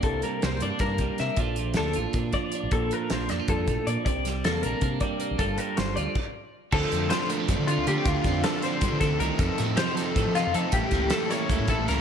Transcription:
<<
  \new Staff \with { instrumentName = "Clean electric guitar" } { \time 7/8 \key d \phrygian \tempo 4 = 157 a'8 bes'8 c''8 d''8 bes'4 e''8 | d''4 a'8 r4 d''4 | a'8 bes'8 c''8 d''8 a'4 d''8 | d''4 a'8 bes'4 d''4 |
a'8 bes'8 c''8 d''8 r4. | a'4 c''8 r4 f'8 g'8 | f'4 a'8 c''4 a'8 bes'8 | a'4 c''8 a'4 f'8 a'8 |
g'4 a'8 cis''4 a'8 bes'8 | }
  \new Staff \with { instrumentName = "Clean electric guitar" } { \time 7/8 \key d \phrygian << { <bes d'>4 bes8 d'8 bes4 bes8 | <f d' f' a'>4 d'8 f'8 d'4 d'8 | r4 d'8 d'16 f'4.~ f'16 | r4 bes8 d'8 bes4 bes8 |
<g bes f' a'>4. f'8 r4. | <f c' f' a'>8 c'4 bes16 c'8. f'8 bes16 c'16 | r8 c'4 c'2 | r8 bes16 c'8. c'8 a'8 ees'8 c'8 |
r8 bes4 bes8 a'8 e'8 bes8 | } \\ { c8 g2 g4 | bes,8 f2 f4 | bes,8 f4. g,8 a,8 bes,8 | c8 g2 g4 |
g,8 g4. r4. | d4 f2~ f8 | d4 f4 c8 d8 ees8 | f,4 f2~ f8 |
a,4 a2~ a8 | } >> }
  \new Staff \with { instrumentName = "Overdriven electric guitar" } { \time 7/8 \key d \phrygian r2. r8 | r2. r8 | r2. r8 | r2. r8 |
r2. r8 | <d f a d'>8 <f a d'>8 <d f a d'>8 <f a d'>8 <d f a d'>8 <d f a d'>8 <d f a d'>8 | <d f a d'>8 <f a d'>8 <d f a d'>8 <f a d'>8 <d f a d'>8 <d f a d'>8 <d f a d'>8 | <f, c ees a ees'>8 <ees a ees'>8 <f, c ees a ees'>8 <ees a ees'>8 <c ees a ees'>8 <f, c ees a ees'>8 <c ees a ees'>8 |
<a, e g cis' e'>8 <g cis' e'>8 <a, e g cis' e'>8 <g cis' e'>8 <e g cis' e'>8 <a, e g cis' e'>8 <e g cis' e'>8 | }
  \new Staff \with { instrumentName = "Fingered electric bass" } { \clef bass \time 7/8 \key d \phrygian c,8 r8 c,8 g,16 r16 g,8 c,16 r16 c16 r16 | bes,,4 d,8 a,,16 r16 bes,8 r8. a,,16 | bes,,8 r8 bes,,8 f,16 r16 f,8 bes,,16 r16 bes,16 r16 | c,4 e,8 bes,,16 r16 c8 r8. bes,,16 |
g,,8 r8 g,,8 d,16 r4. r16 | d,16 r16 f,8 r4 g,16 d8 d,16 d16 r16 | d,16 r16 f,8 r4 g,16 d8 d,16 c,16 r16 | f,16 r16 a,8 r4 a,16 f8 f,16 f16 r16 |
a,,16 r16 cis,8 r4 cis,16 a,8 a,,16 cis,16 r16 | }
  \new DrumStaff \with { instrumentName = "Drums" } \drummode { \time 7/8 <hh bd>8 hh8 <hh sn>8 hh8 <hh bd sn>8 <hh bd>8 <hh sn>8 | <hh bd>8 hh8 <hh sn>8 hh8 <hh bd>8 <hh bd>8 hh8 | <hh bd>8 hh8 <hh sn>8 <hh sn>8 <hh bd>8 <hh bd>8 hh8 | <hh bd>8 <hh sn>8 <hh sn>8 hh8 <hh bd>8 <hh bd>8 hh8 |
<hh bd>8 hh8 <hh sn>8 hh8 <cymc bd>4. | <cymc bd>8 hh8 <hh sn>8 hh8 <hh bd>8 hh8 hh8 | <hh bd>8 <hh bd sn>8 <hh sn>8 <hh sn>8 <hh bd>8 <hh bd sn>8 hh8 | <hh bd>8 <hh sn>8 <hh sn>8 <hh sn>8 <hh bd>8 <hh sn>8 hh8 |
<hh bd>8 <hh bd sn>8 <hh sn>8 <hh sn>8 <hh bd>8 <hh bd>8 <hh sn>8 | }
>>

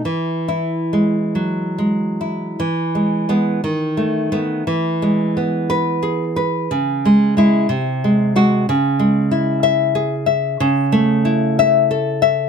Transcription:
\new Staff \with { instrumentName = "Nylon-string guitar" } { \time 6/8 \key e \major \tempo 4. = 60 << { r8 e'4 r4. | r4 b8 r4 b8 | r4. b'4 r8 | r4 e'8 r4 fis'8 |
r4. e''4 r8 | \key a \major r4. e''4 r8 | } \\ { e4 gis8 fis8 gis8 e'8 | e8 gis8 gis8 dis8 a8 a8 | e8 gis8 b4 gis'8 b'8 | cis8 gis8 gis8 bis,8 gis8 gis8 |
cis8 gis8 e'4 gis'8 e''8 | cis8 a8 e'4 a'8 e''8 | } >> }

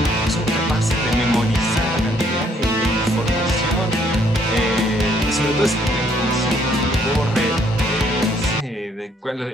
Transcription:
<<
  \new Staff \with { instrumentName = "String section" } { \time 4/4 \key a \minor \tempo 4 = 140 <a e' b' c''>1~ | <a e' b' c''>1~ | <a e' b' c''>1~ | <a e' b' c''>1~ |
<a e' b' c''>1 | }
  \new Staff \with { instrumentName = "Distorted electric guitar" } { \clef bass \time 4/4 \key a \minor a,8 a,8 e8 a,8 a,8 b,8 a,8 a,8 | e8 a,8 f8 r8 a8 a,8 a,8 f8 | a,8 a,8 e8 a,8 a,8 b,8 a,8 a,8 | d4 a,8 b,4. c4 |
a,8 a,8 e8 a,8 a,8 b,8 a,8 a,8 | }
  \new Staff \with { instrumentName = "Distorted electric guitar" } { \clef bass \time 4/4 \key a \minor a,8 a,8 e8 a,8 a,8 b,8 a,8 a,8 | e8 a,8 f8 r8 a8 a,8 a,8 f8 | a,8 a,8 e8 a,8 a,8 b,8 a,8 a,8 | d4 a,8 b,4. c4 |
a,8 a,8 e8 a,8 a,8 b,8 a,8 a,8 | }
  \new Staff \with { instrumentName = "Distorted electric guitar" } { \clef bass \time 4/4 \key a \minor a,8 a,8 e8 a,8 a,8 b,8 a,8 a,8 | e8 a,8 f8 r8 a8 a,8 a,8 f8 | a,8 a,8 e8 a,8 a,8 b,8 a,8 a,8 | d4 a,8 b,4. c4 |
a,8 a,8 e8 a,8 a,8 b,8 a,8 a,8 | }
  \new Staff \with { instrumentName = "Picked electric bass" } { \clef bass \time 4/4 \key a \minor a,,8 a,,8 e,8 a,,8 a,,8 b,,8 a,,8 a,,8 | e,8 a,,8 f,8 r8 a,8 a,,8 a,,8 f,8 | a,,8 a,,8 e,8 a,,8 a,,8 b,,8 a,,8 a,,8 | d,4 a,,8 b,,4. c,4 |
a,,8 a,,8 e,8 a,,8 a,,8 b,,8 a,,8 a,,8 | }
  \new DrumStaff \with { instrumentName = "Drums" } \drummode { \time 4/4 <cymc bd>8 <cymc bd>8 <cymc sn>8 <cymc bd>8 <cymc bd>8 <cymc bd>8 <cymc sn>8 <cymc bd>8 | <cymc bd>8 <cymc bd>8 <cymc sn>8 cymc8 <cymc bd>8 <cymc bd>8 <cymc sn>8 <cymc bd>8 | <cymc bd>8 <cymc bd>8 <cymc sn>8 <cymc bd>8 <cymc bd>8 <cymc bd>8 <cymc sn>8 <cymc bd>8 | <cymc bd>8 cymc8 <cymc sn>8 <cymc bd>8 cymc8 cymc8 <cymc sn>8 sn16 tomfh16 |
<cymc bd>8 <cymc bd>8 <cymc sn>8 <cymc bd>8 <cymc bd>8 <cymc bd>8 <cymc sn>8 <cymc bd>8 | }
>>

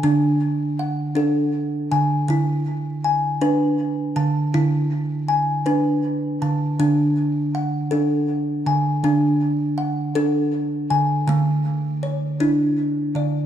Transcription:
<<
  \new Staff \with { instrumentName = "Kalimba" } { \time 6/8 \key d \lydian \tempo 4. = 53 << { gis''4 fis''4. gis''8~ | gis''8 r8 gis''4. a''8~ | a''4 gis''4. a''8~ | a''8 r8 fis''4. gis''8~ |
gis''4 fis''4. gis''8~ | gis''8 r8 cis''4. d''8 | } \\ { d'4 r8 a'4 r8 | e'4 r8 b'4 r8 | e'4 r8 b'4 r8 | d'4 r8 a'4 r8 |
d'4 r8 a'4 r8 | a4 r8 e'4 r8 | } >> }
  \new Staff \with { instrumentName = "Kalimba" } { \clef bass \time 6/8 \key d \lydian d4. d'4 d8 | d4. d'4 d8 | d4. d'4 d8 | d4. d'4 d8 |
d4. d'4 d8 | d4. d'4 d8 | }
>>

